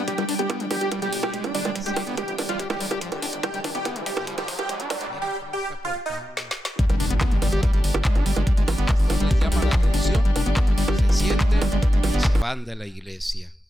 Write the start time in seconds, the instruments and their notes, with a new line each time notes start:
Already playing: synth texture G3 D4, string section D4 G4 D5 G5
0.08 acid bass G3, supersaw synth G4, kick, closed hi-hat, riser
0.18 analog synth bass G1, acid bass G3, closed hi-hat, high bongo
0.29 analog synth bass F1, acid bass D4, open hi-hat
0.39 analog synth bass G1, acid bass B3, supersaw synth G4, closed hi-hat
0.50 acid bass B3, kick, closed hi-hat, high bongo
0.60 analog synth bass G1, acid bass G3, closed hi-hat
0.71 analog synth bass G1, acid bass G3, supersaw synth G4, open hi-hat, high bongo
0.81 analog synth bass G1, acid bass G4, closed hi-hat
0.92 acid bass G3, kick, closed hi-hat, high bongo
1.02 analog synth bass G1, acid bass G3, supersaw synth G4, closed hi-hat
1.13 analog synth bass G1, open hi-hat
1.23 analog synth bass G1, acid bass G4, supersaw synth G4, closed hi-hat, high bongo
1.34 acid bass G#3, kick, closed hi-hat
1.44 analog synth bass G1, acid bass D4, closed hi-hat, high bongo
1.55 analog synth bass G1, acid bass G3, supersaw synth D4, open hi-hat
1.65 analog synth bass G1, acid bass G#3, closed hi-hat, high bongo
1.75 acid bass G3, kick, closed hi-hat
1.86 analog synth bass G1, acid bass G#3, supersaw synth G4, closed hi-hat
1.96 analog synth bass G#1, acid bass G3, open hi-hat, high bongo
2.07 analog synth bass G1, acid bass B3, closed hi-hat
2.17 acid bass G#3, supersaw synth G4, kick, closed hi-hat, high bongo
2.28 analog synth bass G1, closed hi-hat
2.38 analog synth bass G1, acid bass D4, open hi-hat, high bongo
2.49 analog synth bass G1, acid bass G3, supersaw synth F4, closed hi-hat
2.59 acid bass G4, kick, closed hi-hat
2.70 analog synth bass B1, acid bass G#3, supersaw synth G4, closed hi-hat, high bongo
2.80 analog synth bass B1, acid bass G3, open hi-hat
2.91 analog synth bass B1, acid bass G4, closed hi-hat, high bongo
3.01 acid bass F3, kick, closed hi-hat
3.12 analog synth bass G1, closed hi-hat, high bongo
3.22 analog synth bass G1, acid bass D4, open hi-hat
3.33 analog synth bass G1, closed hi-hat
3.43 acid bass G3, supersaw synth G4, kick, closed hi-hat, high bongo
3.54 analog synth bass G1, acid bass G3, closed hi-hat
3.64 analog synth bass F1, acid bass D4, kick, open hi-hat, high bongo
3.75 analog synth bass G1, acid bass B3, supersaw synth G4, closed hi-hat
3.85 acid bass B3, kick, closed hi-hat, high bongo
3.96 analog synth bass G1, acid bass G3, closed hi-hat
4.06 analog synth bass G1, acid bass G3, supersaw synth G4, kick, open hi-hat
4.17 analog synth bass G1, acid bass G4, closed hi-hat, high bongo
4.27 acid bass G3, kick, closed hi-hat
4.38 analog synth bass G1, acid bass G3, supersaw synth G4, closed hi-hat, high bongo
4.48 analog synth bass G1, kick, open hi-hat
4.59 analog synth bass G1, acid bass G4, supersaw synth G4, closed hi-hat, high bongo
4.69 acid bass G#3, kick, closed hi-hat
4.80 analog synth bass G1, acid bass D4, closed hi-hat
4.90 analog synth bass G1, acid bass G3, supersaw synth D4, kick, open hi-hat, high bongo
5.01 analog synth bass G1, acid bass G#3, closed hi-hat
5.22 supersaw synth G4
5.53 supersaw synth G4
5.85 supersaw synth F4
6.06 supersaw synth D#4
6.37 snare
6.51 snare
6.65 snare
6.79 acid bass G3, synth texture G3 D4, string section D4, kick, closed hi-hat, impact
6.89 analog synth bass G1, acid bass G3, closed hi-hat, high bongo
7.00 analog synth bass F1, acid bass D4, open hi-hat
7.10 analog synth bass G1, acid bass B3, string section G4, closed hi-hat
7.16 string section D5
7.21 acid bass B3, kick, clap, closed hi-hat, high bongo
7.31 analog synth bass G1, acid bass G3, closed hi-hat
7.42 analog synth bass G1, acid bass G3, open hi-hat, high bongo
7.52 analog synth bass G1, acid bass G4, closed hi-hat
7.63 acid bass G3, kick, closed hi-hat, high bongo
7.73 analog synth bass G1, acid bass G3, closed hi-hat
7.84 analog synth bass G1, open hi-hat
7.94 analog synth bass G1, acid bass G4, closed hi-hat, high bongo
8.05 acid bass G#3, kick, clap, closed hi-hat
8.15 analog synth bass G1, acid bass D4, closed hi-hat, high bongo
8.26 analog synth bass G1, acid bass G3, open hi-hat
8.36 analog synth bass G1, acid bass G#3, closed hi-hat, high bongo
8.47 acid bass G3, kick, closed hi-hat
8.57 analog synth bass G1, acid bass G#3, closed hi-hat
8.68 analog synth bass G#1, acid bass G3, open hi-hat, high bongo
8.78 analog synth bass G1, acid bass B3, closed hi-hat
8.89 acid bass G#3, kick, clap, closed hi-hat, high bongo
8.99 analog synth bass G1, open hi-hat
9.10 analog synth bass G1, acid bass D4, open hi-hat, high bongo
9.20 analog synth bass G1, acid bass G3, closed hi-hat
9.31 acid bass G4, kick, closed hi-hat
9.41 analog synth bass B1, acid bass G#3, closed hi-hat, high bongo
9.52 analog synth bass B1, acid bass G3, open hi-hat
9.62 analog synth bass B1, acid bass G4, closed hi-hat, high bongo
9.73 acid bass F3, kick, clap, closed hi-hat
9.83 analog synth bass G1, closed hi-hat, high bongo
9.94 analog synth bass G1, acid bass D4, open hi-hat
10.04 analog synth bass G1, closed hi-hat
10.15 acid bass G3, kick, closed hi-hat, high bongo
10.25 analog synth bass G1, acid bass G3, closed hi-hat
10.36 analog synth bass F1, acid bass D4, open hi-hat, high bongo
10.46 analog synth bass G1, acid bass B3, closed hi-hat
10.57 acid bass B3, kick, clap, closed hi-hat, high bongo
10.67 analog synth bass G1, acid bass G3, closed hi-hat
10.78 analog synth bass G1, acid bass G3, open hi-hat
10.88 analog synth bass G1, acid bass G4, high bongo
10.99 acid bass G3, kick, closed hi-hat
11.09 analog synth bass G1, acid bass G3, closed hi-hat, high bongo
11.20 analog synth bass G1, open hi-hat
11.30 analog synth bass G1, acid bass G4, closed hi-hat, high bongo
11.41 acid bass G#3, kick, clap, closed hi-hat
11.51 analog synth bass G1, acid bass D4, closed hi-hat
11.62 analog synth bass G1, acid bass G3, open hi-hat, high bongo
11.72 analog synth bass G1, acid bass G#3, closed hi-hat
11.83 acid bass G3, kick, closed hi-hat, high bongo
11.93 analog synth bass G1, acid bass G#3, closed hi-hat
12.03 analog synth bass G#1, acid bass G3, open hi-hat, high bongo
12.14 analog synth bass G1, acid bass B3, closed hi-hat
12.24 acid bass G#3, kick, clap, closed hi-hat
12.35 analog synth bass G1, open hi-hat, high bongo